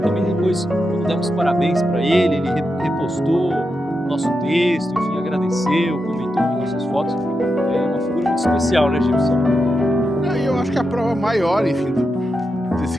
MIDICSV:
0, 0, Header, 1, 2, 480
1, 0, Start_track
1, 0, Key_signature, 2, "minor"
1, 0, Tempo, 688863
1, 31, Time_signature, 3, 2, 24, 8
1, 1472, Tempo, 711744
1, 4352, Tempo, 691244
1, 7712, Tempo, 744417
1, 8846, End_track
2, 0, Start_track
2, 0, Title_t, "Felt piano"
2, 0, Program_c, 0, 0
2, 0, Control_c, 0, 64, 127
2, 18, Note_on_c, 0, 75, 62
2, 28, Note_on_c, 0, 44, 50
2, 30, Note_on_c, 0, 71, 44
2, 39, Control_c, 0, 64, 0
2, 152, Control_c, 0, 64, 127
2, 154, Note_on_c, 0, 53, 33
2, 265, Note_on_c, 0, 65, 43
2, 366, Note_off_c, 0, 53, 0
2, 377, Note_on_c, 0, 53, 36
2, 490, Note_on_c, 0, 73, 58
2, 498, Note_on_c, 0, 56, 42
2, 508, Note_off_c, 0, 75, 0
2, 625, Note_on_c, 0, 68, 36
2, 713, Note_off_c, 0, 71, 0
2, 729, Note_on_c, 0, 75, 59
2, 733, Note_off_c, 0, 53, 0
2, 743, Note_off_c, 0, 73, 0
2, 744, Note_on_c, 0, 53, 52
2, 855, Note_off_c, 0, 68, 0
2, 865, Note_on_c, 0, 68, 39
2, 977, Note_off_c, 0, 65, 0
2, 983, Note_on_c, 0, 77, 66
2, 985, Note_off_c, 0, 75, 0
2, 987, Note_on_c, 0, 65, 38
2, 1089, Note_off_c, 0, 53, 0
2, 1099, Note_on_c, 0, 53, 39
2, 1211, Note_off_c, 0, 56, 0
2, 1221, Note_on_c, 0, 56, 37
2, 1222, Note_on_c, 0, 75, 63
2, 1234, Note_off_c, 0, 77, 0
2, 1336, Note_off_c, 0, 68, 0
2, 1346, Note_on_c, 0, 68, 37
2, 1443, Note_off_c, 0, 44, 0
2, 1458, Note_off_c, 0, 53, 0
2, 1459, Note_off_c, 0, 65, 0
2, 1461, Note_off_c, 0, 56, 0
2, 1466, Note_off_c, 0, 68, 0
2, 1467, Note_on_c, 0, 76, 73
2, 1471, Note_on_c, 0, 42, 49
2, 1476, Note_off_c, 0, 75, 0
2, 1478, Note_on_c, 0, 70, 44
2, 1481, Control_c, 0, 64, 0
2, 1590, Note_on_c, 0, 49, 34
2, 1591, Control_c, 0, 64, 127
2, 1690, Note_off_c, 0, 76, 0
2, 1706, Note_on_c, 0, 78, 54
2, 1708, Note_on_c, 0, 58, 40
2, 1815, Note_off_c, 0, 49, 0
2, 1826, Note_on_c, 0, 49, 34
2, 1934, Note_on_c, 0, 82, 60
2, 1950, Note_on_c, 0, 52, 39
2, 1952, Note_off_c, 0, 78, 0
2, 2061, Note_on_c, 0, 61, 35
2, 2161, Note_off_c, 0, 70, 0
2, 2174, Note_off_c, 0, 49, 0
2, 2184, Note_on_c, 0, 49, 48
2, 2304, Note_on_c, 0, 66, 32
2, 2391, Note_off_c, 0, 82, 0
2, 2406, Note_off_c, 0, 58, 0
2, 2411, Note_on_c, 0, 78, 59
2, 2416, Note_on_c, 0, 58, 35
2, 2536, Note_off_c, 0, 49, 0
2, 2546, Note_on_c, 0, 49, 31
2, 2653, Note_off_c, 0, 52, 0
2, 2663, Note_on_c, 0, 52, 30
2, 2772, Note_off_c, 0, 61, 0
2, 2782, Note_on_c, 0, 61, 30
2, 2886, Note_off_c, 0, 42, 0
2, 2895, Note_off_c, 0, 58, 0
2, 2895, Note_off_c, 0, 66, 0
2, 2901, Note_on_c, 0, 81, 59
2, 2903, Note_off_c, 0, 49, 0
2, 2903, Note_on_c, 0, 47, 40
2, 2904, Note_off_c, 0, 52, 0
2, 2906, Note_off_c, 0, 61, 0
2, 2917, Note_on_c, 0, 74, 46
2, 2922, Note_off_c, 0, 78, 0
2, 2922, Control_c, 0, 64, 0
2, 3026, Note_on_c, 0, 54, 29
2, 3033, Control_c, 0, 64, 127
2, 3157, Note_on_c, 0, 62, 39
2, 3261, Note_off_c, 0, 54, 0
2, 3271, Note_on_c, 0, 54, 31
2, 3392, Note_on_c, 0, 85, 63
2, 3397, Note_on_c, 0, 57, 37
2, 3410, Note_off_c, 0, 81, 0
2, 3514, Note_on_c, 0, 66, 35
2, 3614, Note_off_c, 0, 74, 0
2, 3630, Note_off_c, 0, 54, 0
2, 3640, Note_on_c, 0, 54, 46
2, 3766, Note_on_c, 0, 71, 33
2, 3866, Note_on_c, 0, 83, 65
2, 3877, Note_off_c, 0, 62, 0
2, 3887, Note_on_c, 0, 62, 31
2, 3890, Note_off_c, 0, 85, 0
2, 3990, Note_off_c, 0, 54, 0
2, 4000, Note_on_c, 0, 54, 33
2, 4107, Note_off_c, 0, 57, 0
2, 4117, Note_on_c, 0, 57, 35
2, 4228, Note_off_c, 0, 66, 0
2, 4238, Note_on_c, 0, 66, 34
2, 4319, Note_off_c, 0, 47, 0
2, 4337, Note_off_c, 0, 71, 0
2, 4341, Note_off_c, 0, 54, 0
2, 4341, Note_off_c, 0, 62, 0
2, 4343, Note_on_c, 0, 79, 66
2, 4344, Note_off_c, 0, 57, 0
2, 4349, Note_off_c, 0, 66, 0
2, 4354, Note_on_c, 0, 76, 49
2, 4358, Note_on_c, 0, 47, 50
2, 4359, Note_off_c, 0, 83, 0
2, 4361, Control_c, 0, 64, 0
2, 4473, Note_on_c, 0, 55, 33
2, 4487, Control_c, 0, 64, 127
2, 4591, Note_on_c, 0, 62, 43
2, 4703, Note_off_c, 0, 55, 0
2, 4713, Note_on_c, 0, 55, 38
2, 4830, Note_on_c, 0, 59, 38
2, 4951, Note_on_c, 0, 64, 37
2, 5042, Note_off_c, 0, 76, 0
2, 5057, Note_on_c, 0, 71, 63
2, 5064, Note_off_c, 0, 55, 0
2, 5074, Note_on_c, 0, 55, 52
2, 5086, Note_off_c, 0, 79, 0
2, 5179, Note_on_c, 0, 73, 59
2, 5186, Note_off_c, 0, 71, 0
2, 5186, Note_on_c, 0, 67, 37
2, 5294, Note_on_c, 0, 71, 62
2, 5295, Note_off_c, 0, 62, 0
2, 5306, Note_on_c, 0, 62, 37
2, 5307, Note_off_c, 0, 73, 0
2, 5417, Note_off_c, 0, 55, 0
2, 5427, Note_on_c, 0, 55, 37
2, 5531, Note_off_c, 0, 59, 0
2, 5542, Note_on_c, 0, 59, 38
2, 5653, Note_on_c, 0, 79, 65
2, 5657, Note_off_c, 0, 64, 0
2, 5667, Note_on_c, 0, 64, 39
2, 5673, Note_off_c, 0, 71, 0
2, 5765, Note_off_c, 0, 47, 0
2, 5770, Note_off_c, 0, 67, 0
2, 5774, Note_off_c, 0, 62, 0
2, 5775, Note_on_c, 0, 78, 68
2, 5778, Note_off_c, 0, 55, 0
2, 5779, Note_off_c, 0, 59, 0
2, 5783, Note_on_c, 0, 74, 54
2, 5785, Note_off_c, 0, 64, 0
2, 5786, Note_off_c, 0, 79, 0
2, 5789, Note_on_c, 0, 40, 52
2, 5799, Control_c, 0, 64, 0
2, 5909, Note_on_c, 0, 47, 32
2, 5927, Control_c, 0, 64, 127
2, 6030, Note_on_c, 0, 55, 47
2, 6145, Note_off_c, 0, 47, 0
2, 6156, Note_on_c, 0, 47, 37
2, 6254, Note_on_c, 0, 76, 64
2, 6267, Note_on_c, 0, 50, 41
2, 6273, Note_off_c, 0, 78, 0
2, 6384, Note_on_c, 0, 59, 36
2, 6471, Note_off_c, 0, 74, 0
2, 6482, Note_on_c, 0, 74, 62
2, 6487, Note_off_c, 0, 47, 0
2, 6497, Note_on_c, 0, 47, 56
2, 6504, Note_off_c, 0, 76, 0
2, 6618, Note_on_c, 0, 64, 36
2, 6720, Note_on_c, 0, 76, 54
2, 6726, Note_off_c, 0, 55, 0
2, 6727, Note_on_c, 0, 67, 40
2, 6737, Note_on_c, 0, 55, 38
2, 6740, Note_off_c, 0, 74, 0
2, 6845, Note_off_c, 0, 47, 0
2, 6855, Note_on_c, 0, 47, 36
2, 6968, Note_off_c, 0, 50, 0
2, 6979, Note_on_c, 0, 50, 36
2, 7091, Note_off_c, 0, 59, 0
2, 7102, Note_on_c, 0, 59, 35
2, 7197, Note_off_c, 0, 40, 0
2, 7205, Note_off_c, 0, 64, 0
2, 7208, Note_off_c, 0, 55, 0
2, 7210, Note_off_c, 0, 47, 0
2, 7215, Note_off_c, 0, 50, 0
2, 7217, Note_on_c, 0, 42, 49
2, 7220, Note_off_c, 0, 59, 0
2, 7233, Control_c, 0, 64, 0
2, 7338, Control_c, 0, 64, 127
2, 7346, Note_on_c, 0, 49, 30
2, 7464, Note_on_c, 0, 61, 43
2, 7577, Note_off_c, 0, 49, 0
2, 7588, Note_on_c, 0, 49, 36
2, 7719, Note_on_c, 0, 58, 37
2, 7829, Note_on_c, 0, 64, 35
2, 7938, Note_off_c, 0, 49, 0
2, 7947, Note_on_c, 0, 49, 44
2, 7949, Note_on_c, 0, 73, 48
2, 8066, Note_on_c, 0, 66, 32
2, 8155, Note_off_c, 0, 76, 0
2, 8158, Note_off_c, 0, 67, 0
2, 8162, Note_off_c, 0, 42, 0
2, 8169, Note_off_c, 0, 61, 0
2, 8175, Note_off_c, 0, 73, 0
2, 8180, Note_off_c, 0, 58, 0
2, 8181, Note_off_c, 0, 64, 0
2, 8184, Note_off_c, 0, 49, 0
2, 8186, Note_off_c, 0, 66, 0
2, 8190, Note_on_c, 0, 47, 42
2, 8190, Note_on_c, 0, 75, 40
2, 8199, Control_c, 0, 64, 0
2, 8312, Note_on_c, 0, 54, 32
2, 8327, Control_c, 0, 64, 127
2, 8419, Note_off_c, 0, 75, 0
2, 8430, Note_on_c, 0, 79, 37
2, 8431, Note_on_c, 0, 78, 31
2, 8547, Note_off_c, 0, 54, 0
2, 8556, Note_on_c, 0, 54, 30
2, 8655, Note_off_c, 0, 79, 0
2, 8661, Note_off_c, 0, 47, 0
2, 8666, Note_off_c, 0, 78, 0
2, 8672, Note_off_c, 0, 54, 0
2, 8673, Note_on_c, 0, 40, 52
2, 8683, Control_c, 0, 64, 0
2, 8802, Control_c, 0, 64, 127
2, 8846, Note_off_c, 0, 40, 0
2, 8846, End_track
0, 0, End_of_file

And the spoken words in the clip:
também depois, quando demos parabéns para ele, ele repostou o nosso texto, enfim, agradeceu, comentou em nossas fotos. É uma figura muito especial, né, Gibson? Eu acho que a prova maior, enfim, do, desse